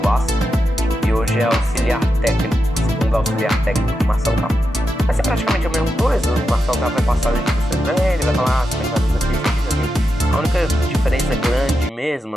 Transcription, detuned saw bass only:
\new Staff \with { instrumentName = "Detuned saw bass" } { \clef bass \time 4/4 \key a \minor \tempo 4 = 121 r8 a,,16 r8. a,,16 r8 a,,16 a,16 r8. a,,16 r16 | r8 a,,16 r8. a,,16 r8 a,,16 a,16 r8. a,,16 r16 | r8 a,,16 r8. a,,16 r8 a,,16 a,,16 r8. a,,16 r16 | r8 d,16 r8. d,16 r8 d,16 d,,16 r8. d,16 r16 |
r8 d,16 r8. d,16 r8 d,16 d,,16 r8. d,16 r16 | r8 d,16 r8. d,16 r8 d,16 d,,16 r8. d,16 r16 | }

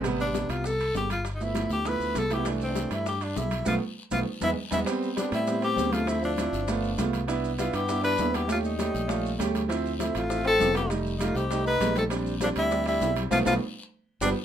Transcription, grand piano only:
\new Staff \with { instrumentName = "Grand piano" } { \time 4/4 \key c \major \tempo 4 = 199 <c g b>8 r16 <c g b>4. r4. r16 | r8 <f a b e'>16 r16 <f a b e'>8. r16 <f a b e'>4 r8 <f a b e'>16 <f a b e'>16 | <e a d'>8 r16 <e a d'>4. r4. r16 | <f a b>8 r4 <f a b>8 r8 <e gis b>8 r8 <e gis b>8 |
\key a \minor <g b c'>8. r16 <g b c'>8. r16 <g b c'>8. r16 <g b c'>8. r16 | <f c' e'>8. r16 <f c' e'>8. r16 <a b f'>8. r16 <a b f'>8. r16 | <b d' e'>8. r16 <b d' e'>8. r16 <b d' e'>8. r16 <b d' e'>8. r16 | <a cis' g'>8. r16 <a cis' g'>8. r16 <a cis' f'>8. r16 <a cis' g'>8. r16 |
<f c' e'>8. r16 <f c' e'>8. r16 <f c' e'>8. r16 <f c' e'>8. r16 | <g a ees'>8. r16 <g a ees'>8. r16 <g a ees'>8. r16 <g a ees'>8. r16 | <g c' d'>8. r16 <g c' d'>8. r16 <g c' d'>8. r16 <g c' e'>8. r16 | <f a b>8 <f a b>8 r2 <f g b>8 r8 | }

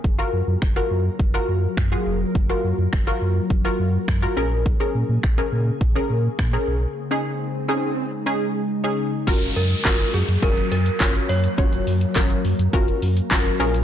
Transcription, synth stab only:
\new Staff \with { instrumentName = "Synth stab" } { \time 4/4 \key fis \major \tempo 4 = 104 r16 <eis' fis' ais'>8 r8 <eis' fis' ais'>8 r8 <eis' fis' ais'>8 r8 <eis' fis' gis'>8 r16 | r16 <eis' fis' ais'>8 r8 <eis' fis' ais'>8 r8 <eis' fis' ais'>8 r8 <eis' fis' ais'>16 <cis' gis' ais'>8 | r16 <cis' gis' ais'>8 r8 <cis' gis' ais'>8 r8 <cis' gis' ais'>8 r8 <cis' gis' ais'>8 r16 | r16 <cis' dis' gis'>8 r8 <cis' dis' gis'>8 r8 <cis' dis' gis'>8 r8 <cis' dis' gis'>8 r16 |
<cis' eis' fis' ais'>8 r8 <cis' eis' fis' ais'>8 r8 <cis' eis' fis' ais'>8 r8 <cis' eis' fis' cis''>8 r8 | <cis' eis' fis' cis''>8 r8 <cis' eis' fis' ais'>8 r8 <cis' eis' fis' ais'>8 r8 <cis' eis' fis' ais'>8 <cis' eis' gis' ais'>8 | }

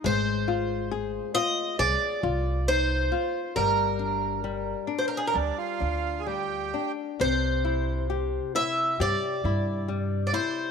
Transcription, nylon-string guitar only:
\new Staff \with { instrumentName = "Nylon-string guitar" } { \time 4/4 \key g \phrygian \tempo 4 = 68 aes8 f'8 aes'8 f'8 aes'8 f'8 ees'8 f'8 | g8 d'8 g8 d'8 g8 d'8 g8 d'8 | c8 e'8 g'8 e'8 g'8 e'8 g8 e'8 | }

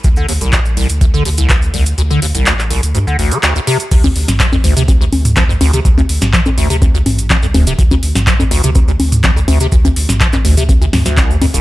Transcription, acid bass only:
\new Staff \with { instrumentName = "Acid bass" } { \clef bass \time 4/4 \key d \minor \tempo 4 = 124 d,16 d16 ees,16 c,16 d,16 r16 c,16 r16 d,16 d16 ees,16 c,16 d,16 r16 c,16 r16 | d,16 d16 ees,16 c,16 d,16 r16 c,16 r16 d,16 d16 d,16 d16 d,16 d,16 c16 r16 | d,16 d,16 r8 f16 f,16 d,16 c16 d,16 d,16 r8 f16 f,16 d,16 c16 | d,16 d,16 r8 f16 f,16 d,16 c16 d,16 d,16 r8 f16 f,16 d,16 c16 |
d,16 d,16 r8 f16 f,16 d,16 c16 d,16 d,16 r8 f16 f,16 d,16 c16 | d,16 d,16 r8 f16 f,16 d,16 c16 d,16 d,16 r16 d,16 c,16 ees,16 f,16 c,16 | }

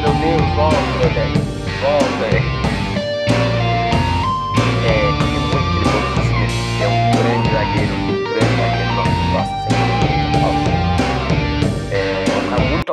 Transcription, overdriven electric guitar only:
\new Staff \with { instrumentName = "Overdriven electric guitar" } { \clef bass \time 4/4 \key g \minor \tempo 4 = 94 d8 f8 c8 d8 g,8 g,4 c8 | g,8 r8 bes,4 f,8 g,8 bes,8 d8~ | d8 f8 c8 bes,2 g,8 | g,8 r8 bes,4 f,8 g,8 bes,8 d8~ |
d8 f8 c8 d8 g,8 g,4 c8 | }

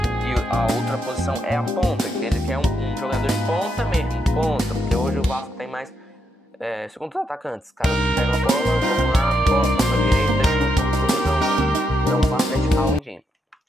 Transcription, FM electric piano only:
\new Staff \with { instrumentName = "FM electric piano" } { \time 4/4 \key c \minor \tempo 4 = 92 <aes c' d' f' g''>8. <aes c' d' f' g''>4. r16 <aes c' d' f' g'>8. <aes c' d' f' g'>8. | <aes ces' ees' f' bes''>8. <aes ces' ees' f' bes''>4. r16 <aes ces' ees' f' bes''>8. <aes ces' ees' f' bes'>16 <g c' ees' f' bes'>8 | r1 | <g c' d' ees' bes'>4~ <g c' d' ees' bes'>16 r16 <g c' d' ees' f'>8. r16 <g c' d' ees' bes'>8. <g c' d' ees' bes'>8 <g c' d' ees' bes'>16 |
<g c' d' ees' bes'>4~ <g c' d' ees' bes'>16 r16 <g c' d' ees' bes'>8. r16 <g c' d' ees' bes'>8. <g c' d' ees' bes'>16 <g c' d' ees' bes'>8 | }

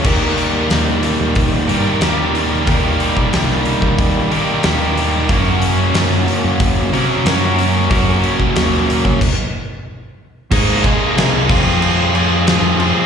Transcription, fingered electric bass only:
\new Staff \with { instrumentName = "Fingered electric bass" } { \clef bass \time 4/4 \key ees \dorian \tempo 4 = 92 ees,4 ees,8 r16 ees,8 r16 g,16 r16 ees,4 | ees,8 r8 c,8 r16 ees4~ ees16 ees,4 | ges,4 ges,8 r16 ges,8 r16 c16 r16 ges,4 | ges,8 r8 ees,8 r16 ges16 r2 |
aes,8 r8 c16 c,16 f,4.~ f,16 f,8 r16 | }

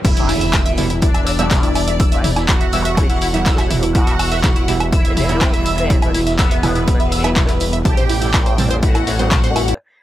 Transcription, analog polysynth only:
\new Staff \with { instrumentName = "Analog polysynth" } { \time 4/4 \key e \minor \tempo 4 = 123 e'2 d'2~ | d'4 fis'2. | fis'2 e'2~ | e'4 b2. |
g'2 fis'2 | }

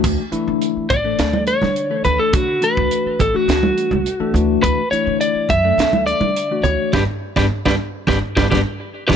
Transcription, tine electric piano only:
\new Staff \with { instrumentName = "Tine electric piano" } { \time 4/4 \key d \major \tempo 4 = 104 <e a d' fis'>16 r16 <e a d' e'>4 r16 <e a d' a'>4~ <e a d' a'>16 r16 <e a d' a'>8.~ | <e a d' a'>16 r16 <e a d' fis'>4 r16 <e a d' fis'>4~ <e a d' fis'>16 r16 <e a d' a'>16 <e a d' fis'>8~ | <e a d' fis'>16 r16 <e a d' e'>4 r16 <e a d' a'>4~ <e a d' a'>16 r16 <e a d' fis'>8. | <g b d'>16 r8 <g b d'>16 r16 <g b d'>16 r8 <g b d'>16 r16 <g b d'>16 <g b d'>16 r8. <g b d'>16 | }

